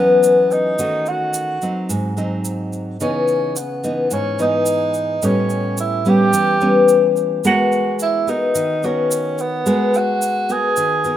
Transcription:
Already playing: E3 F#3 B3 C#4
0.23 shaker
0.51 D#4, shaker
0.79 D#3 A3 C#4 F#4, shaker
1.06 F#4, shaker
1.34 shaker
1.62 F#3 C4 D#4, shaker
1.89 G#2, shaker
2.17 F#3 C4 D#4, shaker
2.45 shaker
2.73 shaker
3.00 C#3 E3 B3 C#4 D#4, shaker
3.28 shaker
3.56 B3, shaker
3.84 E3 B3 D#4, shaker
4.11 G#2 C#4, shaker
4.39 E3 B3 D#4, shaker
4.66 shaker
4.94 shaker
5.22 A2 G3 B3 C#4, shaker
5.50 shaker
5.77 E4, shaker
6.05 G3 B3 C#4 G4, shaker
6.33 E3, shaker
6.61 G3 B3 C#4, shaker
6.88 shaker
7.16 shaker
7.44 G#3 B3 F#4 A#4, shaker
7.72 shaker
7.99 E4, shaker
8.27 B3 D#4 F#4 A#4, shaker
8.55 D#3, shaker
8.83 B3 C#4 F#4 A#4, shaker
9.11 shaker
9.38 B3, shaker
9.66 G#3 B3 F#4 A#4, shaker
9.94 F#4, shaker
10.22 shaker
10.49 B3 F#4 G#4 A#4, shaker
10.76 D#3, shaker
11.04 B3 F#4 A#4, shaker

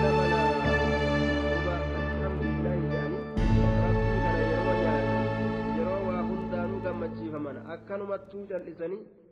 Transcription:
Already playing: D2 D3 A3 D4 A4 D5 A5
0.04 A4
0.24 D5 A5
0.44 A4
0.64 D2 D4 D5 A5
0.85 A3
1.06 A4 D5 A5
1.28 A3
1.49 A4 D5 A5
1.72 D5
1.95 A3 D5 A5
2.17 A4
2.41 A3 D5 A5
2.64 A4
2.88 D5 A5
3.13 A4
3.36 A1 A2 A3 C#4 A4 C#5 A5, concert bass drum, crash
3.43 A2 A3
3.50 A3 A4
3.57 A4 C#5
3.64 C#5 A5
3.71 A5

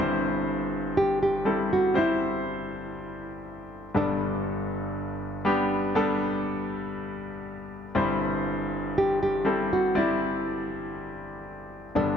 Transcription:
Already playing: G1 G2 G3 C4 E4 C5
0.97 G4
1.23 G4
1.45 G3 C4 E4 A4
1.73 F#4
1.94 G3 C4 E4 C5
1.98 E4
3.94 G1 G2 G3 B3 D4 A4
5.45 G3 B3 D4 G4
5.95 G3 B3 D4 A4
7.95 G1 G2 G3 C4 E4 C5
8.98 G4
9.23 G4
9.45 G3 C4 E4 A4
9.73 F#4
9.95 G3 C4 E4 D5
11.95 G1 G2 G3 B3 D4 A4

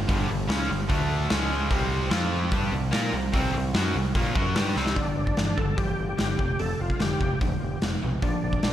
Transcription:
0.08 G1 G2 D3 G3, kick, open hi-hat
0.29 G1 G2 D3
0.48 C#2 C#3 G#3 C#4, snare, open hi-hat
0.69 G1 G2 D3
0.89 D2 D3 A3 D4, kick, open hi-hat
1.30 C#2 C#3 G#3 C#4, snare, open hi-hat
1.70 C2 C3 G3 C4, kick, open hi-hat
2.10 F2 F3 C4 F4, snare, open hi-hat
2.51 G2 G3 D4 G4, kick, open hi-hat
2.71 C2 C3 G3
2.91 A#2 A#3 F4 A#4, snare, open hi-hat
3.12 C2 C3 G3
3.32 C2 C3 G3 C4, kick, open hi-hat
3.53 C2 C3 G3
3.74 F#2 F#3 C#4 F#4, snare, open hi-hat
3.95 C2 C3 G3
4.15 A#1 A#2 F3 A#3, kick, open hi-hat
4.35 F#2 F#3 C#4 F#4, kick
4.55 G2 G3 D4 G4, snare, open hi-hat
4.76 C2 C3 G3 C4, snare
4.86 snare
4.96 G1 G2 D3 D4, kick, open hi-hat
5.17 G1 D4
5.27 kick
5.37 G1 G2 E3, snare, open hi-hat
5.57 G1 G2 D3 A4, kick
5.77 G1 G2 E3 G4, kick, open hi-hat
5.99 G1
6.09 G4
6.18 G1 G2 D3, snare, open hi-hat
6.39 F1 F2 C3, kick
6.59 F1 F2 C3 A4, open hi-hat
6.80 F1 F4
6.90 kick
6.99 F1 F2 D3 G4, snare, open hi-hat
7.21 F1 F2 C3, kick
7.41 F1 F2 D3, kick, open hi-hat
7.63 F1
7.82 F1 F2 C3, snare, open hi-hat
8.03 B1 F2 C3
8.22 A#1 A#2 F3 D4, kick, open hi-hat
8.44 A#1 D4
8.53 kick
8.63 A#1 A#2 G3, snare, open hi-hat

